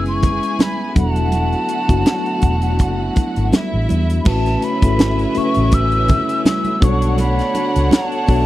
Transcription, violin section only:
0, 0, Header, 1, 2, 480
1, 0, Start_track
1, 0, Key_signature, 3, "major"
1, 0, Tempo, 732601
1, 867, Time_signature, 4, 2, 24, 8
1, 5540, End_track
2, 0, Start_track
2, 0, Title_t, "Violin section"
2, 0, Program_c, 0, 48
2, 0, Note_on_c, 0, 68, 73
2, 0, Note_on_c, 0, 80, 82
2, 611, Note_off_c, 0, 80, 0
2, 612, Note_off_c, 0, 68, 0
2, 625, Note_on_c, 0, 66, 84
2, 626, Note_on_c, 0, 78, 92
2, 2282, Note_off_c, 0, 66, 0
2, 2282, Note_off_c, 0, 78, 0
2, 2311, Note_on_c, 0, 76, 81
2, 2312, Note_on_c, 0, 64, 77
2, 2780, Note_off_c, 0, 76, 0
2, 2781, Note_off_c, 0, 64, 0
2, 2788, Note_on_c, 0, 76, 84
2, 2790, Note_on_c, 0, 61, 78
2, 2791, Note_on_c, 0, 71, 85
2, 4441, Note_off_c, 0, 76, 0
2, 4442, Note_off_c, 0, 61, 0
2, 4443, Note_off_c, 0, 71, 0
2, 4465, Note_on_c, 0, 73, 82
2, 4468, Note_on_c, 0, 78, 92
2, 4469, Note_on_c, 0, 62, 85
2, 5540, Note_off_c, 0, 62, 0
2, 5540, Note_off_c, 0, 73, 0
2, 5540, Note_off_c, 0, 78, 0
2, 5540, End_track
0, 0, End_of_file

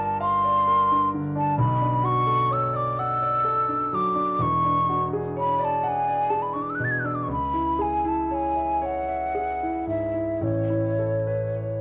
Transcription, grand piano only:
0, 0, Header, 1, 2, 480
1, 0, Start_track
1, 0, Tempo, 925926
1, 819, Time_signature, 6, 3, 24, 8
1, 1298, Tempo, 956938
1, 3698, Tempo, 1025641
1, 4658, Tempo, 1075269
1, 5138, Tempo, 1127820
1, 5729, End_track
2, 0, Start_track
2, 0, Title_t, "Grand piano"
2, 0, Program_c, 0, 0
2, 0, Control_c, 0, 64, 127
2, 0, Note_on_c, 0, 31, 58
2, 0, Note_on_c, 0, 43, 58
2, 0, Note_on_c, 0, 62, 46
2, 0, Note_on_c, 0, 65, 52
2, 0, Note_on_c, 0, 70, 52
2, 0, Note_on_c, 0, 74, 50
2, 56, Note_off_c, 0, 74, 0
2, 106, Note_on_c, 0, 77, 59
2, 179, Note_off_c, 0, 70, 0
2, 229, Note_on_c, 0, 74, 51
2, 296, Note_off_c, 0, 77, 0
2, 350, Note_on_c, 0, 70, 56
2, 418, Note_off_c, 0, 74, 0
2, 475, Note_off_c, 0, 62, 0
2, 475, Note_on_c, 0, 62, 44
2, 538, Note_off_c, 0, 70, 0
2, 592, Note_on_c, 0, 50, 52
2, 660, Note_off_c, 0, 62, 0
2, 702, Note_on_c, 0, 62, 50
2, 777, Note_off_c, 0, 50, 0
2, 804, Note_off_c, 0, 31, 0
2, 806, Note_off_c, 0, 43, 0
2, 819, Note_off_c, 0, 62, 0
2, 819, Note_on_c, 0, 35, 64
2, 825, Note_on_c, 0, 47, 67
2, 826, Control_c, 0, 64, 0
2, 829, Note_off_c, 0, 65, 0
2, 895, Control_c, 0, 64, 127
2, 939, Note_on_c, 0, 62, 50
2, 1053, Note_on_c, 0, 66, 50
2, 1129, Note_off_c, 0, 62, 0
2, 1176, Note_on_c, 0, 69, 54
2, 1248, Note_off_c, 0, 66, 0
2, 1297, Note_on_c, 0, 73, 49
2, 1370, Note_off_c, 0, 69, 0
2, 1414, Note_on_c, 0, 74, 57
2, 1488, Note_off_c, 0, 73, 0
2, 1542, Note_on_c, 0, 78, 59
2, 1606, Note_off_c, 0, 74, 0
2, 1659, Note_on_c, 0, 74, 57
2, 1729, Note_off_c, 0, 78, 0
2, 1770, Note_on_c, 0, 69, 57
2, 1846, Note_off_c, 0, 74, 0
2, 1891, Note_on_c, 0, 62, 48
2, 1961, Note_off_c, 0, 69, 0
2, 2013, Note_on_c, 0, 54, 57
2, 2081, Note_off_c, 0, 62, 0
2, 2125, Note_on_c, 0, 62, 51
2, 2204, Note_off_c, 0, 54, 0
2, 2231, Note_off_c, 0, 35, 0
2, 2233, Note_off_c, 0, 47, 0
2, 2244, Note_on_c, 0, 28, 61
2, 2248, Note_off_c, 0, 62, 0
2, 2252, Note_on_c, 0, 40, 55
2, 2259, Control_c, 0, 64, 0
2, 2347, Control_c, 0, 64, 127
2, 2372, Note_on_c, 0, 62, 46
2, 2495, Note_on_c, 0, 66, 52
2, 2566, Note_off_c, 0, 62, 0
2, 2617, Note_on_c, 0, 68, 51
2, 2687, Note_off_c, 0, 66, 0
2, 2733, Note_on_c, 0, 73, 51
2, 2807, Note_off_c, 0, 68, 0
2, 2846, Note_on_c, 0, 74, 61
2, 2924, Note_off_c, 0, 73, 0
2, 2968, Note_on_c, 0, 78, 62
2, 3040, Note_off_c, 0, 74, 0
2, 3092, Note_on_c, 0, 74, 51
2, 3161, Note_off_c, 0, 78, 0
2, 3203, Note_on_c, 0, 68, 50
2, 3283, Note_off_c, 0, 74, 0
2, 3330, Note_on_c, 0, 62, 48
2, 3400, Note_off_c, 0, 68, 0
2, 3451, Note_on_c, 0, 47, 56
2, 3525, Note_off_c, 0, 62, 0
2, 3574, Note_on_c, 0, 62, 52
2, 3648, Note_off_c, 0, 47, 0
2, 3675, Note_off_c, 0, 28, 0
2, 3679, Note_off_c, 0, 40, 0
2, 3693, Note_on_c, 0, 37, 55
2, 3699, Note_off_c, 0, 62, 0
2, 3707, Control_c, 0, 64, 0
2, 3801, Control_c, 0, 64, 127
2, 3814, Note_on_c, 0, 64, 45
2, 3932, Note_on_c, 0, 68, 50
2, 4006, Note_off_c, 0, 64, 0
2, 4054, Note_on_c, 0, 64, 49
2, 4126, Note_off_c, 0, 68, 0
2, 4175, Note_on_c, 0, 73, 44
2, 4247, Note_off_c, 0, 64, 0
2, 4293, Note_on_c, 0, 76, 49
2, 4368, Note_off_c, 0, 73, 0
2, 4414, Note_on_c, 0, 73, 53
2, 4487, Note_off_c, 0, 76, 0
2, 4539, Note_on_c, 0, 76, 45
2, 4609, Note_off_c, 0, 73, 0
2, 4661, Note_on_c, 0, 68, 47
2, 4730, Note_off_c, 0, 76, 0
2, 4787, Note_on_c, 0, 64, 37
2, 4849, Note_off_c, 0, 68, 0
2, 4895, Note_on_c, 0, 44, 42
2, 4973, Note_off_c, 0, 64, 0
2, 5016, Note_on_c, 0, 64, 38
2, 5089, Note_off_c, 0, 44, 0
2, 5119, Note_off_c, 0, 37, 0
2, 5136, Note_on_c, 0, 33, 49
2, 5139, Note_off_c, 0, 64, 0
2, 5139, Note_on_c, 0, 45, 49
2, 5147, Control_c, 0, 64, 0
2, 5222, Control_c, 0, 64, 127
2, 5259, Note_on_c, 0, 64, 39
2, 5382, Note_on_c, 0, 69, 40
2, 5450, Note_off_c, 0, 64, 0
2, 5502, Note_on_c, 0, 71, 42
2, 5573, Note_off_c, 0, 69, 0
2, 5626, Note_on_c, 0, 73, 38
2, 5693, Note_off_c, 0, 71, 0
2, 5729, Note_off_c, 0, 33, 0
2, 5729, Note_off_c, 0, 45, 0
2, 5729, Note_off_c, 0, 73, 0
2, 5729, End_track
0, 0, End_of_file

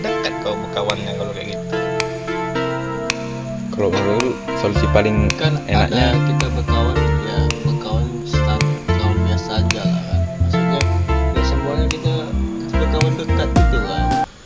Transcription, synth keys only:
0, 0, Header, 1, 2, 480
1, 0, Start_track
1, 0, Key_signature, -1, "major"
1, 0, Tempo, 550459
1, 304, Time_signature, 4, 2, 24, 8
1, 12418, End_track
2, 0, Start_track
2, 0, Title_t, "Synth keys"
2, 0, Program_c, 0, 88
2, 0, Note_on_c, 0, 84, 73
2, 63, Note_on_c, 0, 64, 86
2, 65, Note_on_c, 0, 65, 75
2, 67, Note_on_c, 0, 69, 90
2, 271, Note_off_c, 0, 84, 0
2, 832, Note_off_c, 0, 64, 0
2, 833, Note_off_c, 0, 65, 0
2, 834, Note_off_c, 0, 69, 0
2, 1502, Note_on_c, 0, 64, 78
2, 1504, Note_on_c, 0, 65, 72
2, 1506, Note_on_c, 0, 69, 91
2, 1874, Note_off_c, 0, 64, 0
2, 1876, Note_off_c, 0, 65, 0
2, 1877, Note_off_c, 0, 69, 0
2, 1982, Note_on_c, 0, 64, 74
2, 1984, Note_on_c, 0, 65, 67
2, 1987, Note_on_c, 0, 69, 82
2, 2169, Note_off_c, 0, 64, 0
2, 2170, Note_off_c, 0, 65, 0
2, 2171, Note_off_c, 0, 69, 0
2, 2222, Note_on_c, 0, 60, 86
2, 2225, Note_on_c, 0, 64, 80
2, 2227, Note_on_c, 0, 70, 91
2, 2966, Note_off_c, 0, 60, 0
2, 2967, Note_off_c, 0, 64, 0
2, 2968, Note_off_c, 0, 70, 0
2, 3422, Note_on_c, 0, 60, 78
2, 3424, Note_on_c, 0, 64, 72
2, 3426, Note_on_c, 0, 70, 87
2, 3794, Note_off_c, 0, 60, 0
2, 3796, Note_off_c, 0, 64, 0
2, 3797, Note_off_c, 0, 70, 0
2, 3902, Note_on_c, 0, 60, 72
2, 3904, Note_on_c, 0, 64, 67
2, 3907, Note_on_c, 0, 70, 77
2, 4089, Note_off_c, 0, 60, 0
2, 4090, Note_off_c, 0, 64, 0
2, 4091, Note_off_c, 0, 70, 0
2, 4142, Note_on_c, 0, 62, 80
2, 4144, Note_on_c, 0, 65, 74
2, 4146, Note_on_c, 0, 72, 91
2, 4886, Note_off_c, 0, 62, 0
2, 4887, Note_off_c, 0, 65, 0
2, 4888, Note_off_c, 0, 72, 0
2, 5343, Note_on_c, 0, 62, 78
2, 5345, Note_on_c, 0, 65, 72
2, 5347, Note_on_c, 0, 72, 87
2, 5715, Note_off_c, 0, 62, 0
2, 5716, Note_off_c, 0, 65, 0
2, 5717, Note_off_c, 0, 72, 0
2, 5822, Note_on_c, 0, 62, 72
2, 5824, Note_on_c, 0, 65, 66
2, 5826, Note_on_c, 0, 72, 81
2, 6009, Note_off_c, 0, 62, 0
2, 6010, Note_off_c, 0, 65, 0
2, 6011, Note_off_c, 0, 72, 0
2, 6062, Note_on_c, 0, 62, 81
2, 6065, Note_on_c, 0, 69, 76
2, 6067, Note_on_c, 0, 70, 93
2, 6806, Note_off_c, 0, 62, 0
2, 6807, Note_off_c, 0, 69, 0
2, 6808, Note_off_c, 0, 70, 0
2, 7263, Note_on_c, 0, 62, 78
2, 7266, Note_on_c, 0, 69, 74
2, 7268, Note_on_c, 0, 72, 91
2, 7635, Note_off_c, 0, 62, 0
2, 7636, Note_off_c, 0, 69, 0
2, 7637, Note_off_c, 0, 72, 0
2, 7745, Note_on_c, 0, 64, 86
2, 7747, Note_on_c, 0, 65, 75
2, 7749, Note_on_c, 0, 69, 97
2, 8513, Note_off_c, 0, 64, 0
2, 8514, Note_off_c, 0, 65, 0
2, 8515, Note_off_c, 0, 69, 0
2, 9183, Note_on_c, 0, 64, 83
2, 9185, Note_on_c, 0, 65, 73
2, 9187, Note_on_c, 0, 69, 88
2, 9555, Note_off_c, 0, 64, 0
2, 9556, Note_off_c, 0, 65, 0
2, 9557, Note_off_c, 0, 69, 0
2, 9663, Note_on_c, 0, 64, 77
2, 9666, Note_on_c, 0, 65, 65
2, 9668, Note_on_c, 0, 69, 82
2, 9850, Note_off_c, 0, 64, 0
2, 9851, Note_off_c, 0, 65, 0
2, 9852, Note_off_c, 0, 69, 0
2, 9904, Note_on_c, 0, 60, 85
2, 9906, Note_on_c, 0, 64, 79
2, 9909, Note_on_c, 0, 70, 90
2, 10647, Note_off_c, 0, 60, 0
2, 10648, Note_off_c, 0, 64, 0
2, 10649, Note_off_c, 0, 70, 0
2, 11103, Note_on_c, 0, 60, 79
2, 11105, Note_on_c, 0, 64, 71
2, 11107, Note_on_c, 0, 70, 86
2, 11475, Note_off_c, 0, 60, 0
2, 11476, Note_off_c, 0, 64, 0
2, 11477, Note_off_c, 0, 70, 0
2, 11583, Note_on_c, 0, 60, 73
2, 11585, Note_on_c, 0, 64, 67
2, 11587, Note_on_c, 0, 70, 79
2, 11769, Note_off_c, 0, 60, 0
2, 11770, Note_off_c, 0, 64, 0
2, 11772, Note_off_c, 0, 70, 0
2, 11822, Note_on_c, 0, 60, 73
2, 11824, Note_on_c, 0, 62, 66
2, 11827, Note_on_c, 0, 70, 81
2, 12418, Note_off_c, 0, 60, 0
2, 12418, Note_off_c, 0, 62, 0
2, 12418, Note_off_c, 0, 70, 0
2, 12418, End_track
0, 0, End_of_file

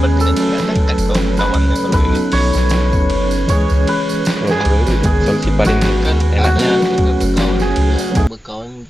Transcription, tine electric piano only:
0, 0, Header, 1, 2, 480
1, 0, Start_track
1, 0, Tempo, 779221
1, 1183, Time_signature, 4, 2, 24, 8
1, 5095, End_track
2, 0, Start_track
2, 0, Title_t, "Tine electric piano"
2, 0, Program_c, 0, 4
2, 0, Control_c, 0, 64, 127
2, 0, Note_on_c, 0, 51, 75
2, 0, Note_on_c, 0, 56, 71
2, 0, Note_on_c, 0, 59, 70
2, 0, Note_on_c, 0, 68, 86
2, 172, Note_off_c, 0, 51, 0
2, 179, Note_off_c, 0, 56, 0
2, 186, Note_off_c, 0, 59, 0
2, 192, Note_off_c, 0, 68, 0
2, 205, Note_on_c, 0, 54, 83
2, 218, Note_on_c, 0, 57, 70
2, 232, Control_c, 0, 64, 0
2, 233, Note_on_c, 0, 61, 69
2, 248, Note_on_c, 0, 69, 89
2, 346, Control_c, 0, 64, 127
2, 1133, Note_off_c, 0, 54, 0
2, 1140, Note_off_c, 0, 57, 0
2, 1147, Note_off_c, 0, 61, 0
2, 1155, Note_off_c, 0, 69, 0
2, 1163, Note_on_c, 0, 54, 70
2, 1178, Note_on_c, 0, 59, 70
2, 1190, Note_on_c, 0, 63, 70
2, 1192, Control_c, 0, 64, 0
2, 1206, Note_on_c, 0, 69, 84
2, 1315, Control_c, 0, 64, 127
2, 2092, Note_off_c, 0, 54, 0
2, 2100, Note_off_c, 0, 59, 0
2, 2106, Note_off_c, 0, 63, 0
2, 2114, Note_off_c, 0, 69, 0
2, 2127, Note_on_c, 0, 52, 75
2, 2139, Note_on_c, 0, 56, 67
2, 2152, Control_c, 0, 64, 0
2, 2153, Note_on_c, 0, 61, 67
2, 2169, Note_on_c, 0, 68, 89
2, 2259, Control_c, 0, 64, 127
2, 3054, Note_off_c, 0, 52, 0
2, 3060, Note_off_c, 0, 56, 0
2, 3067, Note_off_c, 0, 61, 0
2, 3075, Note_off_c, 0, 68, 0
2, 3086, Note_on_c, 0, 51, 73
2, 3100, Note_on_c, 0, 56, 65
2, 3112, Control_c, 0, 64, 0
2, 3114, Note_on_c, 0, 59, 70
2, 3125, Note_on_c, 0, 68, 82
2, 3209, Control_c, 0, 64, 127
2, 4014, Note_off_c, 0, 51, 0
2, 4021, Note_off_c, 0, 56, 0
2, 4028, Note_off_c, 0, 59, 0
2, 4033, Note_off_c, 0, 68, 0
2, 4039, Note_on_c, 0, 54, 77
2, 4053, Note_on_c, 0, 57, 74
2, 4068, Note_on_c, 0, 61, 71
2, 4071, Control_c, 0, 64, 0
2, 4080, Note_on_c, 0, 66, 85
2, 4192, Control_c, 0, 64, 127
2, 4970, Note_off_c, 0, 54, 0
2, 4977, Note_off_c, 0, 57, 0
2, 4985, Note_off_c, 0, 61, 0
2, 4991, Note_off_c, 0, 66, 0
2, 4999, Note_on_c, 0, 54, 74
2, 5013, Note_on_c, 0, 59, 69
2, 5026, Note_on_c, 0, 63, 71
2, 5031, Control_c, 0, 64, 0
2, 5041, Note_on_c, 0, 57, 82
2, 5095, Note_off_c, 0, 54, 0
2, 5095, Note_off_c, 0, 57, 0
2, 5095, Note_off_c, 0, 59, 0
2, 5095, Note_off_c, 0, 63, 0
2, 5095, End_track
0, 0, End_of_file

